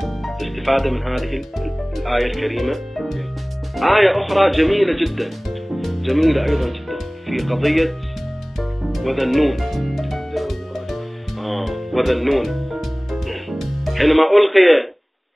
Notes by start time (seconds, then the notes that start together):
0.00 G1 D3 F3 A3 A#3 A#4 D5 G5, kick, ride
0.24 F5 A#5
0.28 D5
0.40 D3 F3 G3 A#3, hi-hat pedal, ride
0.65 ride
0.78 F#1, kick, ride
1.15 A#4 C#5, hi-hat pedal, ride
1.19 E4
1.42 muted upright bass stroke, ride
1.53 F1 G4 A4 E5, kick, ride
1.79 D5
1.93 G4 C5, hi-hat pedal, ride
1.97 A4
2.20 ride
2.32 A1 C4 D4 A4, kick, ride
2.57 G4 A4 C5, kick, ride
2.73 hi-hat pedal
2.96 D#3 G3 A#3 D4 G4 A#4 D#5, muted upright bass stroke
3.11 C2, kick, ride
3.36 snare
3.50 hi-hat pedal
3.63 snare
3.74 D#3 G3 A3 C4 A4 C5 F5, muted upright bass stroke, snare
3.88 F2, floor tom
4.02 floor tom
4.15 floor tom
4.28 D#3 G3 A3 D4, snare, hi-hat pedal
4.53 D#5, kick, crash
4.66 A#2 D3 F3 A3 C4 F4 A4 D5, kick
4.92 muted upright bass stroke
5.05 A2, kick, hi-hat pedal, ride
5.19 snare
5.31 snare, ride
5.45 G2 F4 A4 C5, kick, ride
5.69 D3 F3 A3 C4
5.83 F2 A#4, kick, hi-hat pedal, ride
6.09 D5, ride
6.22 C#2 D#3 F3 G#3 B3 D#4 F4 B4, kick, ride
6.47 D#4 F4 A#4, kick, crash
6.61 D#2, hi-hat pedal
6.87 D#4 F4 B4
7.00 F2, kick, ride
7.26 A#2 D#3 F3 G#3
7.39 C#2, kick, hi-hat pedal, ride
7.64 G4 A#4 D#5, snare, ride
7.77 C2, kick, snare, ride
8.03 kick
8.16 F1, kick, hi-hat pedal, ride
8.42 ride
8.56 G1 F4 A#4 D5, kick, ride
8.81 D#3 F3 A#3 D4
8.94 A#1 C5, kick, hi-hat pedal, ride
9.20 A#4, ride
9.33 B1 D#3 F#3 A3 C#4 F#4 A4 C#5, kick, ride
9.58 A4 C#5 F5, kick, crash
9.71 C#2 D#3 F#3 A3 C#4, hi-hat pedal
9.97 D#5, ride
10.10 D#2 A4 D#5 F#5, kick, ride
10.36 F#4 A4 D#5, snare
10.49 F#2, kick, hi-hat pedal, ride
10.75 D#5, ride
10.88 A#2 F4 A4 D5, kick, ride
11.27 A2, kick, hi-hat pedal, ride
11.66 F2 F4 A4 C5, kick, ride
11.92 D3 F3 A3 C4
12.05 D#2 A#4, kick, hi-hat pedal, ride
12.17 D2
12.30 A#1 D5, ride
12.44 C#2 D#4 E4 B4, kick, ride
12.69 D#4 E4 A#4, muted upright bass stroke
12.83 B1, kick, hi-hat pedal, ride
13.09 E4 G#4 C5, ride
13.22 F#2, kick, ride
13.47 E3 G#3 A#3 C#4
13.61 C#2, kick, hi-hat pedal, ride
13.86 F#4 A#4 D#5, kick, crash
13.99 B1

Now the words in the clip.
الاستفادة من هذه الآية الكريمة. آية أخرى جميلة جدا. جميلة أيضا جدا. في قضية وذنون. آه وذنون. حينما ألقي